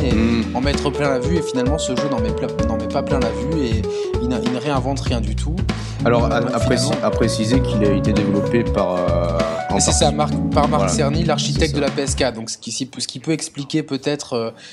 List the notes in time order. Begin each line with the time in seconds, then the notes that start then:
0.00 B4, kick, closed hi-hat, maracas
0.11 E2 F#3 A3 D4, kick, closed hi-hat, crash, maracas
0.31 closed hi-hat, maracas
0.42 closed hi-hat, maracas
0.62 D2, kick, closed hi-hat, maracas
0.73 F#4, snare, closed hi-hat, low conga, maracas
0.93 A4, closed hi-hat, maracas
1.04 B4, closed hi-hat, low conga, maracas
1.24 F#2 G#4, kick, closed hi-hat, maracas
1.36 A4, closed hi-hat, maracas
1.55 B4, closed hi-hat, maracas
1.66 D2 D5, kick, closed hi-hat, maracas
1.87 closed hi-hat, high conga, maracas
1.97 C#5, snare, closed hi-hat, maracas
2.17 B4, kick, closed hi-hat, maracas
2.28 D#2 A4, closed hi-hat, low conga, maracas
2.49 closed hi-hat, maracas
2.58 E2 F#3 A3 D4 C#5, kick, closed hi-hat, maracas
2.80 closed hi-hat, maracas
2.90 closed hi-hat, maracas
3.10 D2 B4, kick, closed hi-hat, maracas
3.21 snare, closed hi-hat, low conga, maracas
3.41 closed hi-hat, maracas
3.52 A4, closed hi-hat, low conga, maracas
3.71 F#2, kick, closed hi-hat, maracas
3.84 G#4, closed hi-hat, maracas
4.03 F#4, closed hi-hat, maracas
4.13 D2 A4, kick, closed hi-hat, maracas
4.34 closed hi-hat, high conga, maracas
4.45 snare, closed hi-hat, maracas
4.65 closed hi-hat, maracas
4.75 A#1, closed hi-hat, low conga, maracas
4.96 closed hi-hat, maracas
5.06 B1, kick, closed hi-hat, maracas
5.27 closed hi-hat, maracas
5.38 closed hi-hat, maracas
5.58 A1, kick, closed hi-hat, maracas
5.68 snare, closed hi-hat, low conga, maracas
5.87 closed hi-hat, maracas
5.99 D3 A3 C#4, closed hi-hat, low conga, maracas
6.19 C#2, kick, closed hi-hat, maracas
6.31 C#5, closed hi-hat, maracas
6.50 D5, closed hi-hat, maracas
6.60 B1 E5, kick, closed hi-hat, maracas
6.82 closed hi-hat, high conga, maracas
6.91 D5, snare, closed hi-hat, maracas
7.10 B4, kick, closed hi-hat, maracas
7.20 A#1 C#5, closed hi-hat, low conga, maracas
7.42 closed hi-hat, maracas
7.52 B1 B4, kick, closed hi-hat, maracas
7.72 D5, closed hi-hat, maracas
7.83 D3 A3 C#4 C#5, closed hi-hat, maracas
8.05 A1, kick, closed hi-hat, maracas
8.13 B4, snare, closed hi-hat, low conga, maracas
8.34 C#5, closed hi-hat, maracas
8.44 B4, closed hi-hat, low conga, maracas
8.66 D2, kick, closed hi-hat, maracas
8.76 D5, closed hi-hat, maracas
8.96 C#5, snare, closed hi-hat, maracas
9.07 B1 D5, kick, closed hi-hat, maracas
9.29 closed hi-hat, high conga, maracas
9.39 E5, snare, closed hi-hat, maracas
9.59 F#5, closed hi-hat, maracas
9.70 D#2, closed hi-hat, low conga, maracas
9.90 kick, closed hi-hat, maracas
10.01 E2 D3 A3, kick, closed hi-hat
10.22 closed hi-hat
10.32 E3 F#3 A3 C#4 D4, closed hi-hat
10.52 D2, kick, closed hi-hat
10.63 D3 B3, snare, closed hi-hat
10.83 closed hi-hat
10.93 C#3 A3, closed hi-hat
11.14 F#2, kick, closed hi-hat
11.25 D3 F#3 A3, closed hi-hat
11.45 closed hi-hat
11.55 D2, kick, closed hi-hat
11.76 closed hi-hat
11.87 snare, closed hi-hat
12.08 kick, closed hi-hat
12.18 E2, closed hi-hat